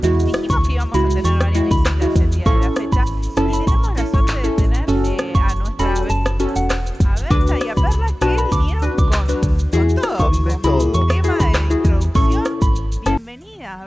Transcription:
0.03 fm bass E2, synth pluck G#3 E4 F#4, shaker
0.20 shaker
0.34 cross-stick, closed hi-hat, shaker
0.50 fm bass D2, synth bell C#6, kick, shaker
0.64 shaker
0.80 shaker
0.94 fm bass C#2, synth pluck G#3 E4 F#4, synth bell B5, closed hi-hat, shaker
1.10 shaker
1.25 fm bass E2, synth bell C#6, shaker
1.41 cross-stick, shaker
1.55 synth pluck G#3 E4 F#4, closed hi-hat, shaker
1.71 fm bass D2, synth bell B5, kick, shaker
1.85 cross-stick, clap, shaker
2.01 synth pluck G#3 E4 F#4, shaker
2.16 fm bass E2, kick, closed hi-hat, shaker
2.32 shaker
2.46 fm bass A1, synth pluck C#4 E4 A4, synth bell C#6, kick, shaker
2.62 shaker
2.76 cross-stick, closed hi-hat, shaker
2.92 fm bass G#1, synth bell B5, kick, shaker
3.06 shaker
3.23 shaker
3.37 fm bass F#1, synth pluck C#4 E4 A4, synth bell A5, cross-stick, closed hi-hat, shaker
3.53 synth bell B5, shaker
3.67 fm bass A1, synth bell C#6, kick, shaker
3.83 shaker
3.97 synth pluck C#4 E4 A4, closed hi-hat, shaker
4.13 fm bass G#1, synth bell C#6, kick, shaker
4.27 clap, shaker
4.43 synth pluck C#4 E4 A4, shaker
4.58 fm bass A1, kick, closed hi-hat, shaker
4.74 shaker
4.88 fm bass F#1, synth pluck C#4 F#4 A4, shaker
5.05 shaker
5.19 cross-stick, closed hi-hat, shaker
5.35 fm bass F#1, synth bell C#6, kick, shaker
5.49 shaker
5.65 shaker
5.79 fm bass E1, synth pluck C#4 F#4 A4, synth bell B5, closed hi-hat, shaker
5.95 shaker
6.10 fm bass F#1, synth bell A5, shaker
6.26 cross-stick, shaker
6.40 synth pluck C#4 F#4 A4, closed hi-hat, shaker
6.56 fm bass E1, synth bell F#5, shaker
6.70 cross-stick, clap, shaker
6.87 shaker
7.00 fm bass F#1, kick, closed hi-hat, shaker
7.17 shaker
7.31 fm bass D2, synth pluck D4 F#4 B4, synth bell D6, kick, shaker
7.47 shaker
7.61 cross-stick, closed hi-hat, shaker
7.77 fm bass C#2, synth bell B5, kick, shaker
7.91 shaker
8.08 shaker
8.21 fm bass B1, synth pluck D4 F#4 B4, synth bell A5, cross-stick, closed hi-hat, shaker
8.38 synth bell B5, shaker
8.52 fm bass D2, synth bell D6, kick, shaker
8.68 shaker
8.82 synth pluck D4 F#4 B4, closed hi-hat, shaker
8.98 fm bass C#2, synth bell D6, kick, shaker
9.12 clap, shaker
9.28 synth pluck D4 F#4 B4, shaker
9.43 fm bass D2, kick, closed hi-hat, shaker
9.59 shaker
9.73 fm bass E2, synth pluck E4 F#4 G#4, shaker
9.89 shaker
10.03 cross-stick, closed hi-hat, shaker
10.19 fm bass D2, synth bell C#6, kick, shaker
10.33 shaker
10.49 shaker
10.64 fm bass C#2, synth pluck E4 F#4 G#4, synth bell B5, closed hi-hat, shaker
10.80 shaker
10.94 fm bass E2, synth bell C#6, shaker
11.10 cross-stick, shaker
11.24 synth pluck E4 F#4 G#4, closed hi-hat, shaker
11.40 fm bass D2, synth bell B5, kick, shaker
11.54 cross-stick, clap, shaker
11.71 synth pluck E4 F#4 G#4, shaker
11.85 fm bass E2, kick, closed hi-hat, shaker
12.01 shaker
12.15 fm bass A1, synth pluck C#4 E4 A4, synth bell C#6, kick, shaker
12.31 shaker
12.45 cross-stick, closed hi-hat, shaker
12.62 fm bass G#1, synth bell B5, kick, shaker
12.76 shaker
12.92 shaker
13.06 fm bass F#1, synth pluck C#4 E4 A4, synth bell A5, cross-stick, closed hi-hat, shaker

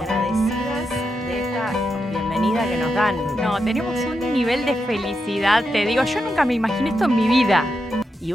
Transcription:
0.08 cello G3, charango G4 B4 D5 G5 B5
0.28 cello A3
0.49 cello B3, charango B4 D5 G5 B5
0.70 charango B4 D5 B5
0.90 cello B3, charango G4 B4 D5 G5 B5
1.32 charango B4 D5 G5 B5
1.52 charango B4 D5 B5
1.72 cello G3, charango G4 B4 D5 G5 B5
2.14 charango B4 D5 G5 B5
2.34 cello A3, charango B4 D5 B5
2.55 cello B3, charango G4 B4 D5 G5 B5
2.96 charango B4 D5 G5 B5
3.17 charango B4 D5 B5
3.37 cello F#3, charango B4 D#5 F#5
3.58 cello A3
3.79 cello B3, charango B4 D#5 F#5
4.00 charango D#5 F#5
4.21 cello B3, charango B4 D#5 F#5
4.62 charango B4 D#5 F#5
4.83 charango D#5 F#5
4.96 cello F#4
5.03 cello D#4, charango B4 D#5 F#5
5.44 charango B4 D#5 F#5
5.65 cello D4, charango D#5 F#5
5.85 cello D#4, charango B4 D#5 F#5
6.26 charango B4 D#5 F#5
6.47 charango D#5 F#5
6.68 cello G3, charango G4 B4 D5 G5 B5
6.88 cello A3
7.08 cello B3, charango B4 D5 G5 B5
7.29 charango B4 D5 B5
7.50 charango G4 B4 D5 G5 B5
7.91 cello A3, charango B4 D5 G5 B5

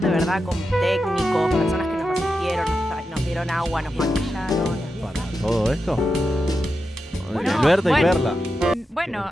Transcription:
Already playing: upright bass E2
0.02 grand piano E3 A3 D4 F#4, high tom
0.18 upright bass F#2, snare, hi-hat pedal
0.51 kick, crash
0.69 upright bass G2, trumpet B4
1.04 trumpet G4
1.18 upright bass A2, trumpet F#4, snare, hi-hat pedal, ride
1.51 grand piano E3 A3 D4 F#4, trumpet E4, kick, crash
1.68 upright bass D2
2.04 trumpet F#4
2.16 upright bass E2, hi-hat pedal, ride
2.20 trumpet G4
2.49 ride
2.54 trumpet A4
2.66 upright bass D2, ride
3.16 upright bass B1, hi-hat pedal, ride
3.49 ride
3.65 upright bass A1, ride
3.99 grand piano D3 G3 C#4 E4, snare
4.15 upright bass G1, hi-hat pedal, ride
4.48 grand piano E3 A3 D4 G4, snare, ride
4.65 upright bass B1, ride
5.15 upright bass A#1, hi-hat pedal, ride
5.33 snare
5.48 snare, ride
5.65 upright bass A1, ride
5.97 grand piano G3 C#4 F#4 A4, kick
6.14 upright bass C#2, hi-hat pedal, ride
6.47 snare, ride
6.64 upright bass D2, ride
6.97 ride
7.13 upright bass F#2, hi-hat pedal
7.46 snare, ride
7.63 upright bass G2, ride
7.96 grand piano B3 E4 F#4 G4, kick
8.12 upright bass F#2, hi-hat pedal, ride
8.45 ride
8.61 upright bass F2, tenor saxophone F3, grand piano F3 B3 E4 A4, trumpet D5, ride

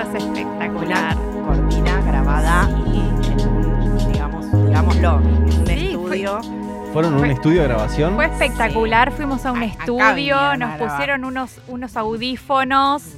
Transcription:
Already playing: analog synth pad G#3 D#4 B4 F#5 A#5, synth texture B3 G#4
0.20 closed hi-hat
0.35 closed hi-hat
0.95 closed hi-hat
1.10 kick, closed hi-hat
1.49 analog synth bass G#1
1.71 closed hi-hat
1.86 cross-stick, closed hi-hat
2.47 closed hi-hat
2.62 kick, closed hi-hat
2.86 analog synth bass D#1
3.23 closed hi-hat
3.38 closed hi-hat
3.99 closed hi-hat
4.14 kick, closed hi-hat
4.53 analog synth bass G#2
4.75 analog synth bass D#2, closed hi-hat
4.90 cross-stick, closed hi-hat
5.51 closed hi-hat
5.66 analog synth bass G#1, analog synth pad G#3, synth texture B3 B4, kick, closed hi-hat
5.91 analog synth pad D#4
5.98 analog synth pad F#5 A#5
6.27 closed hi-hat
6.42 closed hi-hat
6.66 analog synth pad B4
7.03 closed hi-hat
7.18 kick, closed hi-hat
7.57 analog synth bass G#1
7.78 closed hi-hat
7.94 closed hi-hat
8.55 closed hi-hat
8.70 kick, closed hi-hat
8.93 analog synth bass D#1
9.31 closed hi-hat
9.46 closed hi-hat
10.07 closed hi-hat
10.22 analog synth bass D#2, kick, closed hi-hat
10.83 closed hi-hat
10.98 analog synth bass G#1, closed hi-hat
11.60 closed hi-hat

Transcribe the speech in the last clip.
Esto es espectacular. una cortina grabada Sí. en un, digamos, digámoslo, un Sí, estudio. ¿Fueron a un Fue- estudio de grabación? Fue espectacular, fuimos a un A- acá estudio, a nos pusieron unos, unos audífonos.